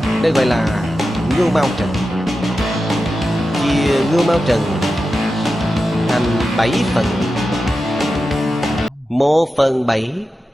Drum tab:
CC |--------|--------|x-------|--------|
HH |o-o-o-o-|o-o-----|--o-o-o-|o-o-o-o-|
SD |--o---o-|--o-o-oo|--o---o-|--o---o-|
BD |o--oo--o|o--oo---|o--oo--o|o--oo--o|

CC |--------|--------|--------|
HH |o-o-o-o-|o-o-----|o-o-o-o-|
SD |--o---o-|--o-oooo|--o---o-|
BD |o--oo--o|o--oo---|o--oo--o|